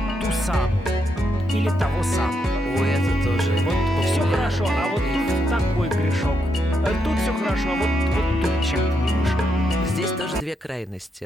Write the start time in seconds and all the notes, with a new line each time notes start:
Already playing: F#3 A3 B3 E4
0.08 tabla na, claves
0.22 A1 E3, shaker
0.40 tabla na, tabla tin, shaker
0.53 F#2 F#3, kick, shaker
0.72 tabla ge
0.85 D2 F#3, cross-stick, tabla tin, shaker
1.06 shaker
1.16 F#2 F#3 G#3 B3 E4 G#4 B4, kick, shaker
1.20 E4
1.35 tabla tin
1.49 C#4, claves, shaker
1.66 tabla na, tabla tin, shaker
1.81 E3 B3, kick, cross-stick, shaker
2.12 C#2 F#3, shaker
2.32 shaker
2.44 F#3 C#4, kick, shaker
2.74 F#2 F#3 G#3 B3 E4, tabla na, shaker
2.95 shaker
3.07 C#4, kick, shaker
3.24 tabla ge
3.38 E3, cross-stick, tabla tin, shaker
3.56 tabla tin, claves, shaker
3.69 F#2 F#3 B3 E4, kick, shaker
3.73 E4
3.89 tabla tin
4.02 F#3, claves, shaker
4.20 tabla na, tabla tin, tabla ge, shaker
4.33 G#3, kick, cross-stick, shaker
4.65 C#2 C#4 D4, claves, shaker
4.84 shaker
4.96 E3 C#4, kick, shaker
5.15 tabla na, claves
5.27 C#2 F#3 B3 E4, shaker
5.46 tabla na, shaker
5.59 A2 F#3, kick, shaker
5.78 tabla ge
5.91 F#2 G#3, cross-stick, tabla tin, shaker
6.10 shaker
6.20 D2 F#3 B3 C#4 F#4 D6, kick, shaker
6.24 E4
6.40 tabla tin
6.54 E3, claves, shaker
6.73 tabla na, tabla tin, shaker
6.85 F#3 A3, kick, cross-stick, shaker
7.17 A1 F#3, shaker
7.37 shaker
7.44 D4
7.49 G#3 C#4, kick, shaker
7.78 D2 F#3 B3 C#4 E4, tabla na, shaker
8.00 shaker
8.11 E3, kick, shaker
8.30 tabla ge
8.44 F#3, cross-stick, tabla tin, shaker
8.62 tabla tin, claves, shaker
8.74 D2 F#3 B3 E4, shaker
8.94 tabla tin
9.07 G#3, claves, shaker
9.25 tabla na, tabla tin, tabla ge, shaker
9.39 C#4, cross-stick, shaker
9.70 A1 E3, claves, shaker
9.89 tabla ge, shaker
10.02 F#3, shaker
10.21 tabla na, claves
10.32 A1 F#3 A3 B3, shaker
10.36 E4